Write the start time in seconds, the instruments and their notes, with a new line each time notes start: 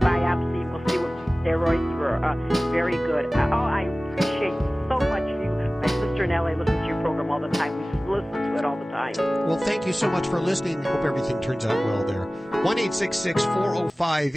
0.01 fingered electric bass E1, felt piano B2 B3 E4 G#4, tonewheel organ E3 B3 G#4, nylon-string guitar G#4, kick, floor tom
0.85 felt piano B3 E4 B4, snare
1.15 nylon-string guitar F#4
1.27 fingered electric bass E1, kick, floor tom
1.48 floor tom
1.66 felt piano B3 E4 F#4, nylon-string guitar E4, kick
2.11 fingered electric bass B1
2.50 felt piano B3 E4 G#4, nylon-string guitar G#4, snare
2.92 nylon-string guitar B4, floor tom
3.32 fingered electric bass D2, felt piano A2 A3 D4 F#4, tonewheel organ D3 A3 F#4, nylon-string guitar D5, kick, floor tom
4.18 felt piano A3 D4 G#4, nylon-string guitar C#5, snare
4.60 fingered electric bass D2, kick, floor tom
4.81 floor tom
4.99 felt piano A3 D4 F#4, nylon-string guitar D5, kick
5.44 fingered electric bass A1
5.64 floor tom
5.83 fingered electric bass B1, felt piano A3 D4 F#4, nylon-string guitar B4, snare
6.26 fingered electric bass E1, floor tom
6.67 fingered electric bass A1, felt piano A2 E3 A3 C#4 A4, tonewheel organ E3 C#4, nylon-string guitar A4, kick, floor tom
7.50 felt piano A3 C#4 A4, snare
7.93 kick, floor tom
8.14 floor tom
8.33 felt piano A3 C#4 A4
9.17 felt piano A3 C#4 G#4, nylon-string guitar C#5
9.62 nylon-string guitar B4
10.01 felt piano C#3 A3 C#4 E4 F#4, tonewheel organ F#3 E4 A4, nylon-string guitar A4
10.85 felt piano A3 C#4 E4 F#4, nylon-string guitar C#5
11.68 felt piano A3 C#4 E4 F#4, nylon-string guitar B4
12.51 felt piano A3 C#4 E4 F#4, nylon-string guitar A4
13.35 felt piano B2 G#3 B3 E4 G#4, tonewheel organ E3 B3 G#4, nylon-string guitar G#4